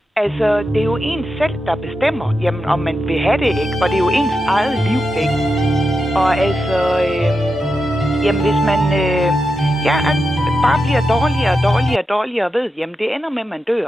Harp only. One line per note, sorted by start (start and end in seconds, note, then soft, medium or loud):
0.25 2.64 D2 soft
0.66 1.45 A2 soft
1.05 3.05 A3 soft
1.46 2.23 A2 soft
1.85 4.30 F4 soft
2.24 3.45 A2 soft
2.65 5.19 D2 soft
3.06 3.87 A3 soft
3.47 4.75 A2 soft
3.88 7.64 A3 soft
4.31 8.21 F4 soft
4.77 5.22 A2 soft
5.20 7.60 D2 soft
5.60 6.40 A2 soft
6.00 7.64 C4 soft
6.41 7.20 A2 soft
6.81 7.64 A4 soft
7.21 7.63 A2 soft
7.61 10.01 D2 soft
8.00 8.78 D3 soft
8.39 10.01 A#3 soft
8.80 9.58 D3 soft
9.19 11.49 G4 soft
9.60 10.01 D3 soft
9.99 11.96 E2 soft
10.38 11.12 B2 soft
10.75 11.96 B3 soft
11.13 11.87 B2 soft
11.51 11.96 G4 soft
11.88 11.96 B2 soft